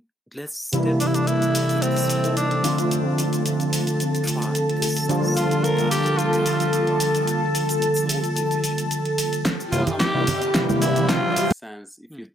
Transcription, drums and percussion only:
0.73 closed hi-hat medium
0.73 shaker soft
1.00 open hi-hat medium
1.00 shaker medium
1.14 closed hi-hat soft
1.14 shaker soft
1.27 closed hi-hat medium
1.27 shaker soft
1.42 closed hi-hat soft
1.42 shaker soft
1.55 open hi-hat medium
1.55 shaker medium
1.69 closed hi-hat soft
1.69 shaker soft
1.82 closed hi-hat medium
1.82 shaker soft
1.96 closed hi-hat soft
1.96 shaker soft
2.09 open hi-hat medium
2.09 shaker medium
2.24 closed hi-hat soft
2.24 shaker soft
2.37 closed hi-hat medium
2.37 shaker soft
2.51 closed hi-hat soft
2.64 open hi-hat medium
2.64 shaker medium
2.78 closed hi-hat soft
2.78 shaker soft
2.91 closed hi-hat medium
2.91 shaker soft
3.18 open hi-hat medium
3.18 shaker medium
3.33 closed hi-hat soft
3.33 shaker soft
3.46 closed hi-hat medium
3.46 shaker soft
3.60 closed hi-hat soft
3.60 shaker soft
3.73 open hi-hat loud
3.73 shaker medium
3.87 closed hi-hat soft
3.87 shaker soft
4.00 closed hi-hat medium
4.00 shaker soft
4.15 closed hi-hat soft
4.15 shaker soft
4.27 open hi-hat medium
4.27 shaker medium
4.42 closed hi-hat soft
4.42 shaker soft
4.55 closed hi-hat medium
4.55 shaker soft
4.69 closed hi-hat soft
4.82 open hi-hat loud
4.82 shaker medium
4.97 closed hi-hat soft
4.97 shaker soft
5.09 closed hi-hat medium
5.09 shaker soft
5.37 open hi-hat medium
5.37 shaker medium
5.51 closed hi-hat soft
5.51 shaker soft
5.64 closed hi-hat medium
5.64 shaker soft
5.78 closed hi-hat soft
5.78 shaker soft
5.91 open hi-hat medium
5.91 shaker medium
6.06 closed hi-hat soft
6.06 shaker soft
6.19 closed hi-hat medium
6.19 shaker soft
6.33 closed hi-hat soft
6.33 shaker soft
6.46 open hi-hat loud
6.46 shaker medium
6.60 closed hi-hat soft
6.60 shaker soft
6.73 closed hi-hat medium
6.73 shaker soft
6.87 closed hi-hat soft
7.00 open hi-hat loud
7.00 shaker medium
7.15 closed hi-hat soft
7.15 shaker soft
7.27 closed hi-hat medium
7.27 shaker soft
7.55 open hi-hat loud
7.55 shaker medium
7.69 closed hi-hat soft
7.69 shaker soft
7.82 closed hi-hat medium
7.82 shaker soft
7.96 closed hi-hat soft
7.96 shaker soft
8.09 open hi-hat loud
8.09 shaker medium
8.24 closed hi-hat soft
8.24 shaker soft
8.36 closed hi-hat medium
8.36 shaker soft
8.51 closed hi-hat soft
8.51 shaker soft
8.64 open hi-hat medium
8.64 shaker medium
8.78 closed hi-hat soft
8.78 shaker soft
8.91 closed hi-hat medium
8.91 shaker soft
9.05 closed hi-hat soft
9.18 open hi-hat loud
9.18 shaker medium
9.33 closed hi-hat soft
9.33 shaker soft
9.45 kick loud
9.45 snare soft
9.45 closed hi-hat medium
9.45 shaker soft
9.60 shaker soft
9.72 open hi-hat medium
9.72 low conga medium
9.72 shaker medium
9.87 closed hi-hat medium
9.87 low conga medium
9.87 shaker soft
10.00 kick loud
10.00 snare soft
10.00 closed hi-hat medium
10.00 shaker soft
10.27 open hi-hat loud
10.27 low conga medium
10.27 shaker medium
10.42 closed hi-hat medium
10.42 shaker soft
10.54 kick loud
10.54 snare soft
10.54 closed hi-hat medium
10.54 shaker soft
10.69 high conga medium
10.69 shaker soft
10.82 open hi-hat loud
10.82 shaker medium
10.96 closed hi-hat soft
10.96 shaker soft
11.09 kick loud
11.09 snare medium
11.09 closed hi-hat medium
11.09 shaker soft
11.36 open hi-hat medium
11.36 shaker medium

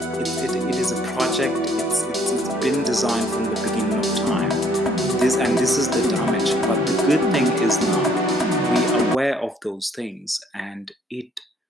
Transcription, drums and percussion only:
0.02 cabasa medium
0.14 cabasa soft
0.25 open hi-hat loud
0.38 cabasa medium
0.49 cabasa medium
0.61 cabasa soft
0.73 open hi-hat loud
0.84 cabasa medium
0.96 cabasa medium
1.08 cabasa soft
1.20 open hi-hat loud
1.32 cabasa medium
1.42 cabasa medium
1.55 cabasa soft
1.67 open hi-hat loud
1.79 cabasa medium
1.90 cabasa medium
2.03 cabasa soft
2.14 open hi-hat loud
2.26 cabasa medium
2.38 cabasa medium
2.50 cabasa soft
2.62 open hi-hat loud
2.74 cabasa medium
2.85 cabasa medium
2.97 cabasa soft
3.09 open hi-hat loud
3.21 cabasa medium
3.32 cabasa medium
3.44 cabasa soft
3.56 open hi-hat loud
3.67 cabasa medium
3.79 cabasa medium
3.91 cabasa soft
4.03 open hi-hat loud
4.15 cabasa medium
4.26 closed hi-hat soft
4.26 mid tom medium
4.26 cabasa medium
4.39 cabasa soft
4.51 open hi-hat loud
4.51 low woodblock medium
4.62 closed hi-hat soft
4.62 cabasa medium
4.74 closed hi-hat soft
4.74 cabasa medium
4.86 mid tom medium
4.86 cabasa soft
4.86 low woodblock medium
4.98 open hi-hat loud
5.10 closed hi-hat soft
5.10 cabasa medium
5.21 closed hi-hat soft
5.21 cabasa medium
5.21 low woodblock medium
5.33 cabasa soft
5.45 mid tom medium
5.45 open hi-hat loud
5.57 closed hi-hat soft
5.57 cabasa medium
5.57 low woodblock medium
5.69 closed hi-hat soft
5.69 cabasa medium
5.80 cabasa soft
5.92 open hi-hat loud
5.92 low woodblock medium
6.03 closed hi-hat soft
6.03 mid tom medium
6.03 cabasa medium
6.16 closed hi-hat soft
6.16 cabasa medium
6.27 cabasa soft
6.27 low woodblock medium
6.40 open hi-hat loud
6.51 closed hi-hat soft
6.51 cabasa medium
6.63 closed hi-hat soft
6.63 mid tom medium
6.63 cabasa medium
6.63 low woodblock medium
6.74 cabasa soft
6.87 open hi-hat loud
6.99 closed hi-hat soft
6.99 cabasa medium
6.99 low woodblock medium
7.10 closed hi-hat soft
7.10 cabasa medium
7.22 mid tom medium
7.22 cabasa soft
7.34 open hi-hat loud
7.34 low woodblock medium
7.46 closed hi-hat soft
7.46 cabasa medium
7.57 closed hi-hat soft
7.57 cabasa medium
7.69 cabasa soft
7.69 low woodblock medium
7.81 mid tom loud
7.81 open hi-hat loud
7.93 closed hi-hat soft
7.93 cabasa medium
8.04 closed hi-hat soft
8.04 cabasa medium
8.04 low woodblock medium
8.16 cabasa soft
8.29 open hi-hat loud
8.40 closed hi-hat soft
8.40 mid tom loud
8.40 cabasa medium
8.40 low woodblock medium
8.51 closed hi-hat soft
8.51 cabasa medium
8.64 cabasa soft
8.76 open hi-hat medium
8.76 low woodblock medium
8.88 closed hi-hat soft
8.88 cabasa medium
8.99 closed hi-hat soft
8.99 mid tom loud
8.99 cabasa medium
9.11 cabasa soft
9.11 low woodblock medium

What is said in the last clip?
It, it, it is a project. It's, it's it's been designed from the beginning of time. This and this is the damage. But the good thing is now we are aware of those things, and it